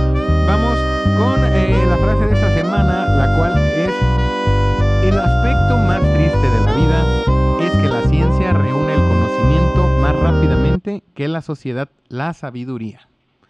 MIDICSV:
0, 0, Header, 1, 5, 480
1, 0, Start_track
1, 0, Key_signature, -3, "minor"
1, 0, Tempo, 620476
1, 1782, Time_signature, 4, 2, 24, 8
1, 8325, End_track
2, 0, Start_track
2, 0, Title_t, "Harmonica"
2, 0, Program_c, 0, 22
2, 119, Note_on_c, 0, 75, 102
2, 1280, Note_off_c, 0, 75, 0
2, 1323, Note_on_c, 0, 72, 90
2, 1761, Note_off_c, 0, 72, 0
2, 1800, Note_on_c, 0, 74, 86
2, 2015, Note_off_c, 0, 74, 0
2, 2039, Note_on_c, 0, 77, 96
2, 2764, Note_on_c, 0, 74, 91
2, 2776, Note_off_c, 0, 77, 0
2, 2994, Note_off_c, 0, 74, 0
2, 2997, Note_on_c, 0, 71, 87
2, 3214, Note_off_c, 0, 71, 0
2, 3232, Note_on_c, 0, 71, 84
2, 3722, Note_on_c, 0, 74, 85
2, 3733, Note_off_c, 0, 71, 0
2, 3949, Note_off_c, 0, 74, 0
2, 3953, Note_on_c, 0, 77, 97
2, 4620, Note_on_c, 0, 73, 65
2, 4632, Note_off_c, 0, 77, 0
2, 4677, Note_on_c, 0, 74, 92
2, 4689, Note_off_c, 0, 73, 0
2, 4912, Note_on_c, 0, 71, 84
2, 4924, Note_off_c, 0, 74, 0
2, 5148, Note_off_c, 0, 71, 0
2, 5160, Note_on_c, 0, 70, 77
2, 5634, Note_on_c, 0, 72, 91
2, 5646, Note_off_c, 0, 70, 0
2, 5868, Note_off_c, 0, 72, 0
2, 5880, Note_on_c, 0, 75, 88
2, 6095, Note_off_c, 0, 75, 0
2, 6118, Note_on_c, 0, 70, 79
2, 6222, Note_off_c, 0, 70, 0
2, 6358, Note_on_c, 0, 72, 95
2, 7998, Note_off_c, 0, 72, 0
2, 7998, Note_on_c, 0, 70, 95
2, 8325, Note_off_c, 0, 70, 0
2, 8325, End_track
3, 0, Start_track
3, 0, Title_t, "Tonewheel organ"
3, 0, Program_c, 1, 16
3, 0, Note_on_c, 1, 55, 60
3, 0, Note_on_c, 1, 60, 57
3, 0, Note_on_c, 1, 63, 54
3, 0, Note_on_c, 1, 67, 68
3, 1748, Note_off_c, 1, 55, 0
3, 1749, Note_off_c, 1, 60, 0
3, 1753, Note_off_c, 1, 63, 0
3, 1753, Note_off_c, 1, 67, 0
3, 1778, Note_on_c, 1, 55, 56
3, 1781, Note_on_c, 1, 59, 51
3, 1789, Note_on_c, 1, 62, 53
3, 1792, Note_on_c, 1, 65, 65
3, 5590, Note_off_c, 1, 55, 0
3, 5592, Note_off_c, 1, 59, 0
3, 5596, Note_off_c, 1, 62, 0
3, 5597, Note_off_c, 1, 65, 0
3, 5621, Note_on_c, 1, 55, 62
3, 5623, Note_on_c, 1, 60, 55
3, 5629, Note_on_c, 1, 63, 54
3, 5632, Note_on_c, 1, 67, 67
3, 8325, Note_off_c, 1, 55, 0
3, 8325, Note_off_c, 1, 60, 0
3, 8325, Note_off_c, 1, 63, 0
3, 8325, Note_off_c, 1, 67, 0
3, 8325, End_track
4, 0, Start_track
4, 0, Title_t, "Fingered electric bass"
4, 0, Program_c, 2, 33
4, 0, Note_on_c, 2, 36, 88
4, 128, Note_off_c, 2, 36, 0
4, 218, Note_on_c, 2, 39, 79
4, 458, Note_off_c, 2, 39, 0
4, 458, Note_on_c, 2, 36, 75
4, 729, Note_off_c, 2, 36, 0
4, 815, Note_on_c, 2, 43, 101
4, 998, Note_off_c, 2, 43, 0
4, 1057, Note_on_c, 2, 36, 86
4, 1239, Note_off_c, 2, 36, 0
4, 1299, Note_on_c, 2, 34, 77
4, 1516, Note_off_c, 2, 34, 0
4, 1539, Note_on_c, 2, 31, 84
4, 1756, Note_off_c, 2, 31, 0
4, 1778, Note_on_c, 2, 31, 98
4, 1960, Note_off_c, 2, 31, 0
4, 2144, Note_on_c, 2, 38, 79
4, 2233, Note_off_c, 2, 38, 0
4, 2379, Note_on_c, 2, 31, 77
4, 2651, Note_off_c, 2, 31, 0
4, 2741, Note_on_c, 2, 38, 89
4, 2834, Note_off_c, 2, 38, 0
4, 3105, Note_on_c, 2, 35, 75
4, 3286, Note_off_c, 2, 35, 0
4, 3456, Note_on_c, 2, 31, 86
4, 3639, Note_off_c, 2, 31, 0
4, 3700, Note_on_c, 2, 31, 94
4, 3974, Note_off_c, 2, 31, 0
4, 4068, Note_on_c, 2, 35, 88
4, 4303, Note_on_c, 2, 31, 76
4, 4315, Note_off_c, 2, 35, 0
4, 4573, Note_off_c, 2, 31, 0
4, 4656, Note_on_c, 2, 38, 105
4, 4839, Note_off_c, 2, 38, 0
4, 4904, Note_on_c, 2, 31, 82
4, 5177, Note_off_c, 2, 31, 0
4, 5263, Note_on_c, 2, 35, 79
4, 5533, Note_off_c, 2, 35, 0
4, 5623, Note_on_c, 2, 36, 93
4, 5804, Note_off_c, 2, 36, 0
4, 5985, Note_on_c, 2, 43, 91
4, 6073, Note_off_c, 2, 43, 0
4, 6223, Note_on_c, 2, 36, 88
4, 6493, Note_off_c, 2, 36, 0
4, 6583, Note_on_c, 2, 43, 92
4, 6675, Note_off_c, 2, 43, 0
4, 6940, Note_on_c, 2, 41, 83
4, 7123, Note_off_c, 2, 41, 0
4, 7296, Note_on_c, 2, 36, 85
4, 7479, Note_off_c, 2, 36, 0
4, 7539, Note_on_c, 2, 36, 91
4, 7813, Note_off_c, 2, 36, 0
4, 7900, Note_on_c, 2, 39, 82
4, 8144, Note_on_c, 2, 36, 68
4, 8155, Note_off_c, 2, 39, 0
4, 8325, Note_off_c, 2, 36, 0
4, 8325, End_track
5, 0, Start_track
5, 0, Title_t, "Muted fingered electric bass strokes"
5, 2980, Note_on_c, 9, 29, 33
5, 3057, Note_off_c, 9, 29, 0
5, 6101, Note_on_c, 9, 29, 32
5, 6179, Note_off_c, 9, 29, 0
5, 6822, Note_on_c, 9, 29, 35
5, 6899, Note_off_c, 9, 29, 0
5, 8325, End_track
0, 0, End_of_file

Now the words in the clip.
Vamos con eh, la frase de esta semana, la cual es... El aspecto más triste de la vida es que la ciencia reúne el conocimiento más rápidamente que la sociedad la sabiduría.